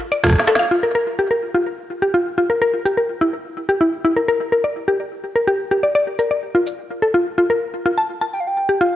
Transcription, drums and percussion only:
0.12 closed hi-hat
0.24 kick, cross-stick, snare, closed hi-hat, high bongo
0.26 kick, cross-stick
0.28 kick, cross-stick
0.31 kick, cross-stick
0.33 kick, cross-stick, closed hi-hat
0.38 cross-stick, snare
0.41 cross-stick
0.44 cross-stick, closed hi-hat, high bongo
0.55 snare, closed hi-hat
2.86 shaker
6.19 shaker
6.67 shaker

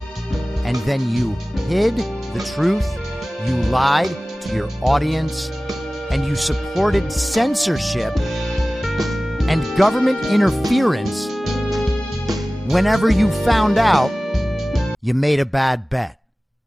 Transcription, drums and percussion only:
0.15 closed hi-hat
0.33 kick, closed hi-hat, muted conga, low conga
0.56 kick, closed hi-hat
0.74 cross-stick, closed hi-hat, high conga
0.99 closed hi-hat
1.16 closed hi-hat, high conga
1.40 closed hi-hat
1.57 kick, closed hi-hat, muted conga
1.81 closed hi-hat
1.98 closed hi-hat, muted conga
2.22 closed hi-hat
2.39 cross-stick, closed hi-hat, high conga
2.63 closed hi-hat
2.80 kick, closed hi-hat
3.04 closed hi-hat
3.22 closed hi-hat, muted conga
3.46 closed hi-hat
3.63 kick, closed hi-hat, muted conga
3.87 closed hi-hat
4.04 cross-stick, closed hi-hat, high conga
4.29 closed hi-hat
4.46 closed hi-hat, high conga
4.69 closed hi-hat
4.86 kick, closed hi-hat, muted conga
5.11 closed hi-hat
5.28 closed hi-hat
5.52 closed hi-hat
5.69 cross-stick, closed hi-hat, high conga
5.93 closed hi-hat
6.10 kick, closed hi-hat
6.34 cross-stick, closed hi-hat, low conga
6.51 kick, closed hi-hat, muted conga
6.76 closed hi-hat
6.93 kick, closed hi-hat, muted conga, low conga
7.16 kick, closed hi-hat
7.34 cross-stick, closed hi-hat, high conga
7.59 closed hi-hat
7.76 closed hi-hat, high conga
8.00 closed hi-hat
8.17 kick, crash, muted conga
8.58 kick, closed hi-hat, muted conga
8.83 closed hi-hat
8.98 snare, closed hi-hat, high conga
9.40 kick, closed hi-hat
9.64 closed hi-hat
9.82 closed hi-hat, muted conga
10.22 closed hi-hat, muted conga
10.47 closed hi-hat
10.63 snare, closed hi-hat, high conga
11.05 closed hi-hat, high conga
11.29 closed hi-hat
11.46 closed hi-hat, muted conga
11.71 snare
11.87 kick, closed hi-hat, muted conga
12.12 closed hi-hat
12.29 snare, closed hi-hat, high conga
12.70 closed hi-hat
12.93 closed hi-hat, low conga
13.10 kick, closed hi-hat, muted conga
13.35 closed hi-hat
13.52 kick, closed hi-hat, muted conga, low conga
13.76 closed hi-hat
13.93 snare, closed hi-hat, high conga
14.34 kick, closed hi-hat, high conga
14.59 closed hi-hat
14.75 kick, closed hi-hat, muted conga

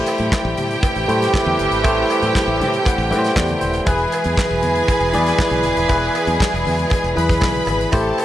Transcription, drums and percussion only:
0.06 closed hi-hat, cowbell, muted conga
0.18 closed hi-hat, high conga
0.32 kick, snare, clap, cowbell, muted conga
0.57 closed hi-hat, muted conga, high conga, low conga
0.71 closed hi-hat
0.83 kick, closed hi-hat, cowbell, muted conga
0.96 closed hi-hat
1.09 closed hi-hat, muted conga, high conga
1.22 snare, closed hi-hat
1.34 kick, snare, clap, cowbell, high conga
1.46 low conga
1.59 closed hi-hat, low conga
1.72 closed hi-hat
1.84 kick, closed hi-hat, cowbell, muted conga
2.10 closed hi-hat, cowbell
2.22 closed hi-hat, high conga
2.35 kick, snare, clap, cowbell, muted conga
2.61 closed hi-hat, high conga, low conga
2.73 closed hi-hat
2.85 kick, closed hi-hat, cowbell
2.99 closed hi-hat
3.11 closed hi-hat, high conga
3.24 snare, closed hi-hat
3.36 kick, snare, clap, cowbell, muted conga, high conga
3.48 closed hi-hat, low conga
3.61 closed hi-hat, low conga
3.73 closed hi-hat
3.86 kick, closed hi-hat, cowbell, muted conga
3.98 closed hi-hat
4.12 closed hi-hat, cowbell
4.24 closed hi-hat, high conga
4.37 kick, snare, clap, cowbell, muted conga
4.63 closed hi-hat, muted conga, high conga, low conga
4.75 closed hi-hat
4.88 kick, closed hi-hat, cowbell
5.00 closed hi-hat
5.13 closed hi-hat, high conga
5.26 snare, closed hi-hat
5.38 kick, snare, clap, cowbell, muted conga, high conga
5.50 closed hi-hat, low conga
5.63 closed hi-hat, low conga
5.77 closed hi-hat
5.89 kick, closed hi-hat, cowbell
6.15 closed hi-hat, cowbell
6.27 closed hi-hat, high conga
6.40 kick, snare, clap, cowbell, muted conga
6.55 closed hi-hat
6.65 open hi-hat, high conga, low conga
6.79 closed hi-hat
6.90 kick, closed hi-hat, cowbell, muted conga
7.04 closed hi-hat
7.16 closed hi-hat, high conga
7.29 kick, snare, closed hi-hat
7.41 kick, snare, clap, cowbell, muted conga, high conga
7.54 closed hi-hat, low conga
7.66 closed hi-hat, cowbell, low conga
7.81 closed hi-hat
7.92 kick, closed hi-hat, cowbell, muted conga
8.18 closed hi-hat, cowbell

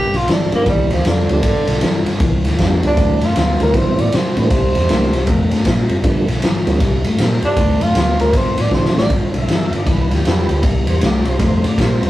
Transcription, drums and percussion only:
0.14 snare, ride
0.28 snare, ride
0.52 ride
0.66 kick, ride
0.91 snare, ride
1.05 snare, ride
1.29 ride
1.43 kick, ride
1.67 snare, ride
1.81 snare, ride
2.06 snare, ride
2.20 kick, ride
2.45 snare, ride
2.59 kick, snare, ride
2.83 ride
2.97 kick, ride
3.21 snare, ride
3.36 snare, ride
3.60 snare, ride
3.74 kick, snare, ride
3.98 ride
4.12 snare, ride
4.37 ride
4.51 kick, ride
4.75 snare, ride
4.89 snare, ride
5.13 snare, ride
5.27 kick, ride
5.51 snare, ride
5.65 kick, snare, ride
5.89 ride
6.04 kick, ride
6.28 snare, ride
6.42 snare, ride
6.67 snare, ride
6.80 kick, snare, ride
7.04 ride
7.18 snare, ride
7.42 ride
7.57 kick, ride
7.81 ride
7.95 snare, ride
8.20 snare, ride
8.33 kick, snare, ride
8.58 snare, ride
8.71 kick, snare
8.86 snare
8.98 snare
9.10 kick, ride
9.34 ride
9.48 snare, ride
9.73 ride
9.87 kick, snare, ride
10.11 snare, ride
10.25 snare, ride
10.49 ride
10.63 kick, ride
10.87 ride
11.01 snare, ride
11.25 ride
11.39 kick, snare, ride
11.64 ride
11.78 kick, snare, ride
12.03 ride

